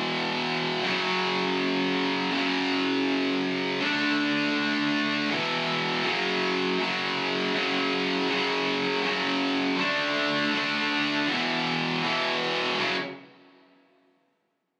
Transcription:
0, 0, Header, 1, 2, 480
1, 0, Start_track
1, 0, Key_signature, 3, "minor"
1, 0, Tempo, 372208
1, 1077, Time_signature, 4, 2, 24, 8
1, 10197, Tempo, 374766
1, 19020, End_track
2, 0, Start_track
2, 0, Title_t, "Distorted electric guitar"
2, 0, Program_c, 0, 30
2, 0, Note_on_c, 0, 40, 100
2, 0, Note_on_c, 0, 47, 105
2, 0, Note_on_c, 0, 52, 110
2, 1054, Note_off_c, 0, 40, 0
2, 1068, Note_off_c, 0, 47, 0
2, 1069, Note_on_c, 0, 42, 91
2, 1078, Note_off_c, 0, 52, 0
2, 1093, Note_on_c, 0, 49, 93
2, 1104, Note_on_c, 0, 54, 112
2, 2975, Note_off_c, 0, 42, 0
2, 2981, Note_on_c, 0, 42, 104
2, 2989, Note_off_c, 0, 49, 0
2, 3003, Note_on_c, 0, 49, 102
2, 3022, Note_off_c, 0, 54, 0
2, 3027, Note_on_c, 0, 54, 112
2, 4893, Note_off_c, 0, 42, 0
2, 4899, Note_off_c, 0, 49, 0
2, 4904, Note_on_c, 0, 50, 106
2, 4916, Note_off_c, 0, 54, 0
2, 4923, Note_on_c, 0, 57, 94
2, 4949, Note_on_c, 0, 62, 108
2, 6814, Note_off_c, 0, 50, 0
2, 6823, Note_off_c, 0, 57, 0
2, 6825, Note_on_c, 0, 40, 96
2, 6836, Note_off_c, 0, 62, 0
2, 6850, Note_on_c, 0, 47, 106
2, 6874, Note_on_c, 0, 52, 105
2, 7775, Note_off_c, 0, 40, 0
2, 7781, Note_on_c, 0, 42, 93
2, 7788, Note_off_c, 0, 47, 0
2, 7799, Note_off_c, 0, 52, 0
2, 7801, Note_on_c, 0, 49, 98
2, 7823, Note_on_c, 0, 54, 114
2, 8734, Note_off_c, 0, 42, 0
2, 8744, Note_off_c, 0, 49, 0
2, 8751, Note_on_c, 0, 42, 91
2, 8755, Note_off_c, 0, 54, 0
2, 8779, Note_on_c, 0, 49, 96
2, 8799, Note_on_c, 0, 54, 104
2, 9713, Note_off_c, 0, 42, 0
2, 9715, Note_off_c, 0, 49, 0
2, 9718, Note_on_c, 0, 42, 64
2, 9741, Note_on_c, 0, 49, 80
2, 9759, Note_off_c, 0, 54, 0
2, 9764, Note_on_c, 0, 54, 76
2, 10675, Note_off_c, 0, 49, 0
2, 10678, Note_off_c, 0, 42, 0
2, 10684, Note_on_c, 0, 42, 85
2, 10704, Note_on_c, 0, 49, 90
2, 10719, Note_off_c, 0, 54, 0
2, 10724, Note_on_c, 0, 54, 93
2, 11620, Note_off_c, 0, 42, 0
2, 11625, Note_on_c, 0, 42, 74
2, 11635, Note_off_c, 0, 49, 0
2, 11656, Note_on_c, 0, 49, 77
2, 11662, Note_off_c, 0, 54, 0
2, 11667, Note_on_c, 0, 54, 83
2, 12574, Note_off_c, 0, 49, 0
2, 12575, Note_off_c, 0, 42, 0
2, 12579, Note_on_c, 0, 50, 90
2, 12596, Note_off_c, 0, 54, 0
2, 12604, Note_on_c, 0, 57, 103
2, 12619, Note_on_c, 0, 62, 90
2, 13532, Note_off_c, 0, 50, 0
2, 13545, Note_off_c, 0, 57, 0
2, 13552, Note_off_c, 0, 62, 0
2, 13555, Note_on_c, 0, 50, 72
2, 13572, Note_on_c, 0, 57, 72
2, 13594, Note_on_c, 0, 62, 76
2, 14501, Note_off_c, 0, 50, 0
2, 14509, Note_off_c, 0, 57, 0
2, 14510, Note_on_c, 0, 40, 77
2, 14520, Note_off_c, 0, 62, 0
2, 14536, Note_on_c, 0, 47, 97
2, 14556, Note_on_c, 0, 52, 99
2, 15459, Note_off_c, 0, 40, 0
2, 15472, Note_off_c, 0, 47, 0
2, 15472, Note_on_c, 0, 40, 73
2, 15482, Note_off_c, 0, 52, 0
2, 15493, Note_on_c, 0, 47, 69
2, 15515, Note_on_c, 0, 52, 71
2, 16421, Note_off_c, 0, 40, 0
2, 16431, Note_off_c, 0, 47, 0
2, 16442, Note_off_c, 0, 52, 0
2, 16454, Note_on_c, 0, 42, 78
2, 16462, Note_on_c, 0, 49, 88
2, 16472, Note_on_c, 0, 54, 97
2, 16638, Note_off_c, 0, 42, 0
2, 16642, Note_off_c, 0, 49, 0
2, 16646, Note_off_c, 0, 54, 0
2, 19020, End_track
0, 0, End_of_file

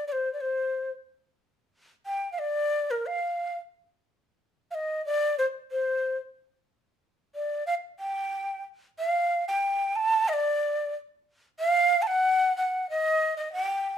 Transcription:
0, 0, Header, 1, 2, 480
1, 0, Start_track
1, 0, Tempo, 663717
1, 769, Time_signature, 2, 2, 24, 8
1, 5085, Tempo, 650759
1, 10204, End_track
2, 0, Start_track
2, 0, Title_t, "Quena"
2, 0, Program_c, 0, 77
2, 54, Note_on_c, 0, 74, 61
2, 89, Note_on_c, 0, 72, 67
2, 96, Note_off_c, 0, 74, 0
2, 228, Note_off_c, 0, 72, 0
2, 242, Note_on_c, 0, 74, 44
2, 295, Note_on_c, 0, 72, 62
2, 306, Note_off_c, 0, 74, 0
2, 653, Note_off_c, 0, 72, 0
2, 1490, Note_on_c, 0, 79, 77
2, 1668, Note_off_c, 0, 79, 0
2, 1682, Note_on_c, 0, 77, 53
2, 1727, Note_on_c, 0, 74, 91
2, 1738, Note_off_c, 0, 77, 0
2, 2102, Note_on_c, 0, 70, 68
2, 2113, Note_off_c, 0, 74, 0
2, 2216, Note_on_c, 0, 77, 73
2, 2227, Note_off_c, 0, 70, 0
2, 2575, Note_off_c, 0, 77, 0
2, 3406, Note_on_c, 0, 77, 74
2, 3431, Note_on_c, 0, 75, 80
2, 3439, Note_off_c, 0, 77, 0
2, 3632, Note_off_c, 0, 75, 0
2, 3656, Note_on_c, 0, 74, 102
2, 3877, Note_off_c, 0, 74, 0
2, 3894, Note_on_c, 0, 72, 73
2, 3947, Note_off_c, 0, 72, 0
2, 4132, Note_on_c, 0, 72, 65
2, 4464, Note_off_c, 0, 72, 0
2, 5322, Note_on_c, 0, 74, 62
2, 5549, Note_off_c, 0, 74, 0
2, 5553, Note_on_c, 0, 77, 98
2, 5610, Note_off_c, 0, 77, 0
2, 5797, Note_on_c, 0, 79, 81
2, 6257, Note_off_c, 0, 79, 0
2, 6530, Note_on_c, 0, 77, 98
2, 6868, Note_off_c, 0, 77, 0
2, 6891, Note_on_c, 0, 79, 83
2, 7244, Note_on_c, 0, 81, 98
2, 7255, Note_off_c, 0, 79, 0
2, 7485, Note_on_c, 0, 75, 88
2, 7496, Note_off_c, 0, 81, 0
2, 7521, Note_on_c, 0, 74, 96
2, 7528, Note_off_c, 0, 75, 0
2, 7970, Note_off_c, 0, 74, 0
2, 8452, Note_on_c, 0, 77, 105
2, 8765, Note_on_c, 0, 81, 67
2, 8776, Note_off_c, 0, 77, 0
2, 8807, Note_on_c, 0, 78, 91
2, 8818, Note_off_c, 0, 81, 0
2, 9166, Note_off_c, 0, 78, 0
2, 9170, Note_on_c, 0, 78, 74
2, 9393, Note_off_c, 0, 78, 0
2, 9412, Note_on_c, 0, 75, 99
2, 9744, Note_off_c, 0, 75, 0
2, 9761, Note_on_c, 0, 75, 71
2, 9871, Note_off_c, 0, 75, 0
2, 9876, Note_on_c, 0, 79, 89
2, 10204, Note_off_c, 0, 79, 0
2, 10204, End_track
0, 0, End_of_file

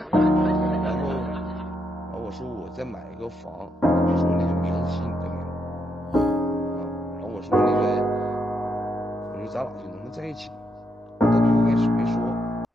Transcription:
0, 0, Header, 1, 2, 480
1, 0, Start_track
1, 0, Key_signature, -6, "minor"
1, 0, Tempo, 923077
1, 75, Time_signature, 4, 2, 24, 8
1, 6577, End_track
2, 0, Start_track
2, 0, Title_t, "Grand piano"
2, 0, Program_c, 0, 0
2, 67, Note_on_c, 0, 54, 43
2, 72, Note_on_c, 0, 51, 42
2, 73, Note_on_c, 0, 63, 37
2, 74, Note_on_c, 0, 39, 42
2, 79, Note_on_c, 0, 65, 48
2, 168, Control_c, 0, 64, 127
2, 1971, Note_off_c, 0, 54, 0
2, 1973, Note_off_c, 0, 51, 0
2, 1973, Note_off_c, 0, 63, 0
2, 1974, Note_off_c, 0, 39, 0
2, 1976, Note_off_c, 0, 65, 0
2, 1989, Note_on_c, 0, 61, 48
2, 1994, Note_on_c, 0, 63, 43
2, 1995, Note_on_c, 0, 29, 44
2, 1995, Note_on_c, 0, 41, 44
2, 2001, Control_c, 0, 64, 0
2, 2001, Note_on_c, 0, 65, 49
2, 2105, Control_c, 0, 64, 127
2, 3171, Note_off_c, 0, 61, 0
2, 3174, Note_off_c, 0, 63, 0
2, 3177, Note_off_c, 0, 65, 0
2, 3193, Note_on_c, 0, 61, 35
2, 3196, Note_on_c, 0, 63, 32
2, 3199, Note_on_c, 0, 68, 38
2, 3894, Note_off_c, 0, 41, 0
2, 3895, Note_off_c, 0, 29, 0
2, 3909, Note_on_c, 0, 59, 46
2, 3913, Note_off_c, 0, 68, 0
2, 3914, Note_off_c, 0, 61, 0
2, 3914, Note_on_c, 0, 44, 46
2, 3915, Note_on_c, 0, 66, 45
2, 3916, Note_off_c, 0, 63, 0
2, 3916, Note_on_c, 0, 32, 48
2, 3921, Control_c, 0, 64, 0
2, 3921, Note_on_c, 0, 68, 53
2, 4009, Control_c, 0, 64, 127
2, 5811, Note_off_c, 0, 59, 0
2, 5814, Note_off_c, 0, 44, 0
2, 5814, Note_off_c, 0, 66, 0
2, 5815, Note_off_c, 0, 32, 0
2, 5817, Note_off_c, 0, 68, 0
2, 5827, Note_on_c, 0, 58, 51
2, 5833, Note_on_c, 0, 46, 49
2, 5833, Note_on_c, 0, 62, 45
2, 5834, Note_on_c, 0, 34, 50
2, 5840, Note_on_c, 0, 68, 52
2, 5843, Control_c, 0, 64, 0
2, 5935, Control_c, 0, 64, 127
2, 6577, Note_off_c, 0, 34, 0
2, 6577, Note_off_c, 0, 46, 0
2, 6577, Note_off_c, 0, 58, 0
2, 6577, Note_off_c, 0, 62, 0
2, 6577, Note_off_c, 0, 68, 0
2, 6577, End_track
0, 0, End_of_file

